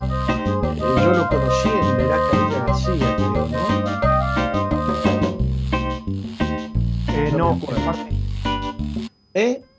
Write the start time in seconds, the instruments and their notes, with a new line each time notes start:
Already playing: fingered electric bass C2
0.09 accordion C5 D#5
0.27 clean electric guitar D#4 G4 C5, accordion C5 D#5, cowbell, high conga, short guiro
0.44 fingered electric bass G2, accordion G#4 C5, short guiro
0.61 fingered electric bass D#2, accordion G4 C5, cowbell, long guiro
0.79 accordion C5 D#5, high conga
0.97 fingered electric bass G2, clean electric guitar D#4 G4 C5, accordion C5 F5, cowbell, high conga, short guiro
1.14 short guiro
1.29 fingered electric bass C2, accordion C5 D#5, cowbell, long guiro
1.47 accordion C5 D#5
1.65 clean electric guitar D#4 G4 C5, cowbell, high conga, short guiro
1.82 fingered electric bass G2, low conga, short guiro
1.99 fingered electric bass D#2, cowbell, long guiro
2.33 fingered electric bass G2, clean electric guitar D#4 G4 C5, cowbell, high conga, low conga, short guiro
2.49 accordion G4 A#4, short guiro
2.66 fingered electric bass C2, accordion G4 C5, cowbell, long guiro
2.84 accordion C5 D#5
3.01 clean electric guitar D#4 G4 C5, accordion C5 D#5, cowbell, high conga, short guiro
3.18 fingered electric bass G2, accordion G#4 C5, short guiro
3.34 fingered electric bass D#2, accordion G4 C5, cowbell, long guiro
3.52 accordion C5 D#5
3.69 fingered electric bass G2, clean electric guitar D#4 G4 D#5, cowbell, high conga, short guiro
3.85 accordion D5 F5, short guiro
4.02 fingered electric bass C2, accordion D#5 G5, cowbell, long guiro
4.20 accordion D5 F5
4.36 clean electric guitar D#4 G4 C5, cowbell, high conga, short guiro
4.53 fingered electric bass G2, accordion C5 D#5, short guiro
4.71 fingered electric bass D#2, accordion C5 D#5, cowbell, high timbale, long guiro
4.88 high conga, low timbale
5.04 fingered electric bass G2, clean electric guitar D#4 G4 C5, cowbell, high conga, low timbale, short guiro
5.22 low conga, low timbale, short guiro
5.39 fingered electric bass C2, long guiro
5.73 clean electric guitar D#4 G4 C5, high conga, short guiro
5.90 short guiro
6.07 fingered electric bass G2, long guiro
6.24 high conga
6.40 fingered electric bass D#2, clean electric guitar D#4 G4 C5, high conga, short guiro
6.58 short guiro
6.75 fingered electric bass A#1, long guiro
7.08 clean electric guitar D4 F4 A#4, high conga, short guiro
7.26 short guiro
7.43 fingered electric bass F2, long guiro
7.77 fingered electric bass D2, clean electric guitar D4 F4 A#4, high conga, short guiro
7.93 short guiro
8.10 fingered electric bass G1, long guiro
8.45 clean electric guitar D4 G4 B4, high conga, short guiro
8.62 short guiro
8.79 fingered electric bass D2, long guiro
8.96 high conga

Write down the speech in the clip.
Eh, yo lo conocí en Veraca Villa García, creo, ¿no? Eh, no, en Party. ¿Eh?